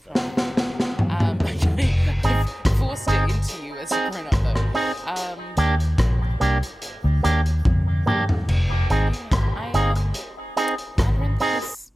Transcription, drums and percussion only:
0.15 snare medium
0.37 snare medium
0.57 snare medium
0.80 snare medium
0.99 mid tom medium
1.20 mid tom medium
1.40 floor tom medium
1.62 floor tom medium
1.81 crash medium
2.23 closed hi-hat medium
2.47 closed hi-hat soft
2.65 kick loud
2.65 cross-stick loud
2.65 closed hi-hat medium
3.08 closed hi-hat medium
3.29 closed hi-hat medium
3.48 closed hi-hat medium
3.91 closed hi-hat medium
4.12 closed hi-hat soft
4.32 kick loud
4.32 cross-stick medium
4.32 closed hi-hat medium
4.56 cross-stick medium
4.75 open hi-hat medium
4.97 closed hi-hat medium
5.16 closed hi-hat medium
5.57 closed hi-hat medium
5.80 closed hi-hat soft
5.98 kick loud
5.98 cross-stick loud
5.98 closed hi-hat medium
6.41 closed hi-hat medium
6.63 closed hi-hat medium
6.82 closed hi-hat medium
7.25 closed hi-hat medium
7.46 closed hi-hat soft
7.65 kick loud
7.65 high tom medium
8.07 mid tom medium
8.29 floor tom medium
8.49 crash medium
8.90 closed hi-hat medium
9.13 closed hi-hat soft
9.32 kick loud
9.32 cross-stick loud
9.32 closed hi-hat medium
9.74 closed hi-hat medium
9.95 closed hi-hat medium
10.14 closed hi-hat medium
10.57 closed hi-hat medium
10.78 closed hi-hat soft
10.98 kick loud
10.98 cross-stick medium
10.98 closed hi-hat medium
11.40 open hi-hat medium
11.62 closed hi-hat medium

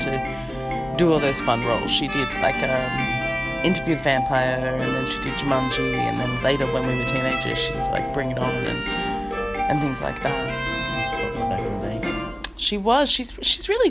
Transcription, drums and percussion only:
0.25 claves medium
0.71 claves medium
1.62 claves medium
2.30 claves medium
2.99 claves medium
3.90 claves medium
4.35 claves medium
4.79 cowbell loud
5.25 cowbell medium
5.25 claves medium
5.48 cowbell medium
5.71 cowbell loud
5.93 claves medium
6.16 cowbell medium
6.39 cowbell medium
6.61 cowbell loud
6.61 claves medium
7.06 cowbell medium
7.28 cowbell medium
7.51 cowbell loud
7.51 claves medium
7.73 cowbell medium
7.96 cowbell medium
7.96 claves medium
8.41 cowbell loud
8.86 cowbell medium
8.86 claves medium
9.08 cowbell medium
9.31 cowbell loud
9.54 claves medium
9.75 cowbell medium
9.99 cowbell medium
10.21 cowbell loud
10.21 claves medium
10.66 cowbell medium
10.90 cowbell medium
11.12 cowbell loud
11.12 claves medium
11.35 cowbell medium
11.58 cowbell medium
11.58 high bongo loud
11.58 claves medium
11.81 low bongo medium
12.03 low bongo loud
12.03 claves loud

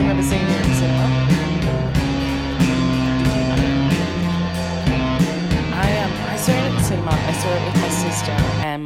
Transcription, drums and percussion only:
0.31 kick medium
0.48 snare medium
0.64 kick loud
0.64 crash medium
0.97 crash medium
1.30 snare loud
1.30 crash medium
1.62 kick medium
1.62 crash medium
1.95 kick loud
1.95 crash medium
2.28 crash medium
2.60 snare loud
2.60 crash medium
2.93 crash medium
3.25 kick loud
3.25 crash loud
3.57 kick loud
3.57 crash medium
3.90 snare loud
3.90 crash medium
4.22 crash medium
4.54 crash medium
4.87 kick loud
4.87 crash medium
5.19 snare loud
5.19 crash medium
5.51 kick loud
5.51 crash medium
5.83 kick loud
5.83 crash medium
6.16 crash medium
6.47 snare loud
6.47 crash medium
6.79 kick medium
6.79 crash medium
7.11 kick loud
7.11 crash medium
7.28 snare soft
7.43 crash medium
7.75 snare loud
7.75 crash medium
8.06 crash medium
8.38 kick loud
8.38 crash medium

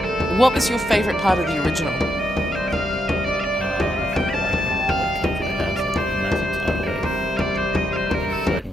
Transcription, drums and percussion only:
0.20 frame drum medium
0.56 frame drum loud
0.93 frame drum loud
1.29 frame drum medium
1.65 frame drum loud
2.01 frame drum loud
2.37 frame drum medium
2.73 frame drum medium
3.09 frame drum loud
3.80 frame drum loud
4.16 frame drum loud
4.53 frame drum medium
4.89 frame drum medium
5.24 frame drum loud
5.60 frame drum medium
5.96 frame drum medium
6.13 frame drum soft
6.32 frame drum loud
6.50 frame drum soft
6.68 frame drum loud
7.03 frame drum medium
7.21 frame drum soft
7.39 frame drum medium
7.75 frame drum medium
7.93 frame drum soft
8.11 frame drum loud
8.29 frame drum soft
8.47 frame drum loud

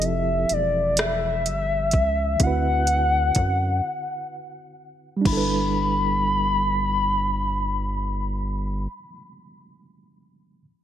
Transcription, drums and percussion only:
0.02 closed hi-hat soft
0.49 closed hi-hat soft
0.97 cross-stick loud
0.97 closed hi-hat medium
1.46 closed hi-hat soft
1.91 kick medium
1.91 closed hi-hat soft
2.40 kick medium
2.40 closed hi-hat medium
2.87 closed hi-hat soft
3.35 kick medium
3.35 closed hi-hat soft
5.25 kick medium
5.25 crash medium

